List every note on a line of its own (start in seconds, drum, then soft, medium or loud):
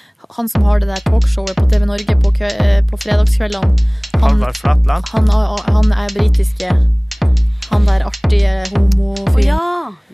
0.55 kick loud
0.96 closed hi-hat medium
1.06 kick loud
1.22 closed hi-hat soft
1.47 closed hi-hat medium
1.58 kick loud
1.73 closed hi-hat medium
1.99 closed hi-hat medium
2.09 kick loud
2.24 closed hi-hat soft
2.50 closed hi-hat medium
2.60 kick loud
3.01 closed hi-hat medium
3.11 kick loud
3.27 closed hi-hat soft
3.52 closed hi-hat medium
3.63 kick loud
3.78 closed hi-hat soft
4.04 closed hi-hat medium
4.14 kick loud
4.29 closed hi-hat soft
4.55 closed hi-hat medium
4.65 kick loud
5.06 closed hi-hat medium
5.16 kick loud
5.32 closed hi-hat soft
5.57 closed hi-hat medium
5.68 kick loud
5.83 closed hi-hat soft
6.09 closed hi-hat medium
6.19 kick loud
6.34 closed hi-hat soft
6.60 closed hi-hat medium
6.70 kick loud
7.11 closed hi-hat medium
7.22 kick loud
7.37 closed hi-hat soft
7.63 closed hi-hat medium
7.73 kick loud
7.88 closed hi-hat soft
8.14 closed hi-hat medium
8.24 kick loud
8.39 closed hi-hat soft
8.65 closed hi-hat medium
8.75 kick loud
9.16 closed hi-hat medium
9.27 kick loud
9.42 closed hi-hat soft